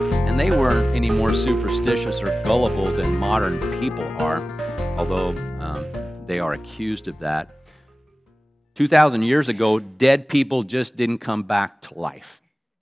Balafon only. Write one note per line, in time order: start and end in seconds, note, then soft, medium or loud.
0.00 0.29 G#4 medium
0.51 0.71 C5 loud
0.70 1.08 G#4 medium
1.09 1.29 G#4 medium
1.29 1.49 G4 medium
1.48 1.57 F4 medium
1.68 1.86 F4 medium
1.87 2.07 A#4 loud
2.07 2.25 C5 medium
2.26 2.44 D5 loud
2.46 2.66 C5 loud
2.66 2.85 G#4 loud
2.86 3.03 G#4 loud
3.05 3.23 F4 medium
3.24 3.43 F4 medium
3.44 3.61 G4 medium
3.62 4.22 G#4 medium
4.20 4.56 A#4 loud
4.59 4.79 D5 medium
4.78 4.98 C5 loud
4.98 5.07 G#4 medium
5.17 5.71 G#4 loud
5.75 5.93 C5 medium
5.94 6.34 D5 loud
6.34 6.53 D4 medium
6.53 6.92 F4 medium
6.91 7.51 G#4 medium
7.49 7.89 C5 medium
7.88 8.08 G#4 medium
8.07 8.27 G4 medium
8.26 9.00 F4 medium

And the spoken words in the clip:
and they weren't any more superstitious or gullible than modern people are, although um, they are accused of that. 2,000 years ago, dead people just didn't come back to life,